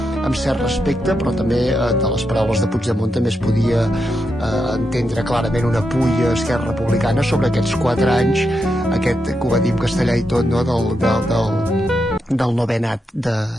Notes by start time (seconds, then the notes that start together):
Already playing: C#2 C#3 G#3 B3 E4
0.16 D#4
0.37 C#4
0.57 E3 A#3 B3 C#4
0.79 F#2
0.83 A#3
1.00 C#2 E3 G3 A#3 C#4
1.22 E3 F#3 A#3 C#4
1.47 F3
1.66 B1 F#3 B3 D4 A4 C#5
1.88 G3 D4 A4 C#5
2.11 A3
2.33 C#4
2.53 F#2 F#3 D4 A4 C#5
2.75 F#2
3.40 A1 A2 G3 C4 E4
3.64 E4
3.84 G3 C4 E4
4.07 A3 C4 F#4
4.28 D2 D3 D4
4.49 A1 A3 C4 F#4
4.70 A3 C4 F#4
4.95 A3
5.14 G1 G2 E3 B3 D4, shaker
5.18 D4
5.36 E3 B3 D4, shaker
5.58 shaker
5.80 E4, shaker
6.01 D2 D3 E3 B3 D4, shaker
6.23 D2, shaker
6.45 E3 B3 D4, shaker
6.66 C#4, shaker
6.88 A1 A2 G3 C#4 E4, shaker
7.11 B3, shaker
7.31 G3 C#4 E4, shaker
7.35 E4
7.53 G3 C#4 E4, shaker
7.74 E2 E3, shaker
7.96 E2 G3 C#4 E4 G4, shaker
8.18 G3 C#4 E4, shaker
8.40 shaker
8.62 D2 D3 F#3 C#4 E4 F#4, shaker
8.83 F#3 C#4 E4, shaker
9.06 shaker
9.27 C#4, shaker
9.48 A1 A2 F#3 C#4 E4, shaker
9.70 A1, shaker
9.91 F#3 C#4 E4, shaker
10.14 shaker
10.35 E2 E3 B3 D4 G4, shaker
10.57 shaker
10.78 B3 D4 G4, shaker
11.00 G3 C4 C#4 E4, shaker
11.22 A1 A2, shaker
11.27 C#4
11.44 G2 E4, shaker
11.66 F#2 G3 C#4 E4, shaker
11.70 G4
11.87 E2 B4, shaker
12.09 D2 D3 F#3 C#4 E4 A4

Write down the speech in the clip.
amb cert respecte, però també eh, de les paraules de Puigdemont també es podia eh, entendre clarament una pulla Esquerra Republicana sobre aquests quatre anys aquest que ho va dir en castellà i tot no? del, del, del, del no haver anat de,